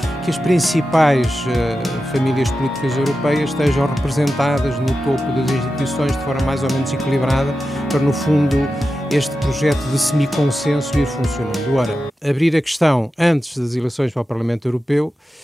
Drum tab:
CC |--------|--------|--------|--------|
HH |xxxxxxxx|xxxxxxxx|xxxxxxxx|xxxxxxxx|
TB |--x---x-|--x---x-|--x---x-|--x---x-|
SD |--o---o-|--o---o-|--o---o-|--o---o-|
BD |o---oo--|o---oo-o|o---oo--|o---oo-o|

CC |x-------|
HH |xxxxxxxx|
TB |--x---x-|
SD |--o---o-|
BD |o---oo--|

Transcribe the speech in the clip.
que as principais uh, famílias políticas europeias estejam representadas no topo das instituições de forma mais ou menos equilibrada, para, no fundo, este projeto de semiconsenso ir funcionando. Ora, abrir a questão antes das eleições para o Parlamento Europeu